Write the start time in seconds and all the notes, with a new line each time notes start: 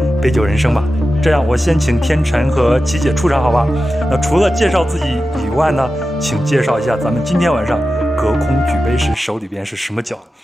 Already playing: D2 D3 A3 D4 F4 C5
0.02 D3
0.35 D3
0.68 D4
1.02 D3 D5
1.35 A3
1.68 D3
2.02 C4
2.35 D4 A4 C5
2.68 D3 D5
3.01 D3
3.35 D4
3.68 D3 D#5
3.75 F5
3.82 D#5
4.02 A3 F5
4.35 D3
4.68 C4
5.01 D4
5.35 C4
5.68 F3 D5
6.02 A3
6.28 D5
6.35 D2 D3 C5
6.68 A3
7.02 D3 D5
7.35 C4
7.68 D4 F4 D#5
8.01 D3
8.35 D3 F5
8.68 D4
9.01 D3 G5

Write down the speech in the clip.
杯酒人生吧。这样，我先请天辰和琪姐出场，好吧？那除了介绍自己以外呢，请介绍一下咱们今天晚上隔空举杯时手里边是什么酒？